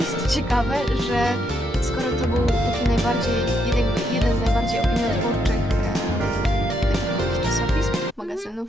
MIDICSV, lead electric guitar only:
0, 0, Header, 1, 2, 480
1, 0, Start_track
1, 0, Key_signature, -2, "minor"
1, 0, Tempo, 495868
1, 483, Time_signature, 4, 2, 24, 8
1, 7853, End_track
2, 0, Start_track
2, 0, Title_t, "Lead electric guitar"
2, 0, Program_c, 0, 29
2, 0, Note_on_c, 0, 70, 85
2, 132, Note_off_c, 0, 70, 0
2, 132, Note_on_c, 0, 69, 85
2, 246, Note_off_c, 0, 69, 0
2, 250, Note_on_c, 0, 72, 91
2, 314, Note_off_c, 0, 72, 0
2, 492, Note_on_c, 0, 70, 90
2, 734, Note_off_c, 0, 70, 0
2, 735, Note_on_c, 0, 67, 86
2, 1176, Note_off_c, 0, 67, 0
2, 1220, Note_on_c, 0, 70, 74
2, 1454, Note_off_c, 0, 70, 0
2, 1457, Note_on_c, 0, 69, 71
2, 2131, Note_off_c, 0, 69, 0
2, 2412, Note_on_c, 0, 77, 101
2, 2649, Note_on_c, 0, 74, 95
2, 2654, Note_off_c, 0, 77, 0
2, 2713, Note_off_c, 0, 74, 0
2, 2890, Note_on_c, 0, 74, 89
2, 3123, Note_off_c, 0, 74, 0
2, 3127, Note_on_c, 0, 72, 89
2, 3604, Note_off_c, 0, 72, 0
2, 3608, Note_on_c, 0, 74, 93
2, 4083, Note_off_c, 0, 74, 0
2, 4087, Note_on_c, 0, 75, 90
2, 4151, Note_off_c, 0, 75, 0
2, 4322, Note_on_c, 0, 77, 86
2, 5003, Note_off_c, 0, 77, 0
2, 6244, Note_on_c, 0, 77, 107
2, 6485, Note_on_c, 0, 74, 100
2, 6491, Note_off_c, 0, 77, 0
2, 6712, Note_off_c, 0, 74, 0
2, 6724, Note_on_c, 0, 74, 94
2, 6957, Note_off_c, 0, 74, 0
2, 6960, Note_on_c, 0, 72, 90
2, 7185, Note_off_c, 0, 72, 0
2, 7204, Note_on_c, 0, 70, 93
2, 7689, Note_on_c, 0, 72, 89
2, 7698, Note_off_c, 0, 70, 0
2, 7853, Note_off_c, 0, 72, 0
2, 7853, End_track
0, 0, End_of_file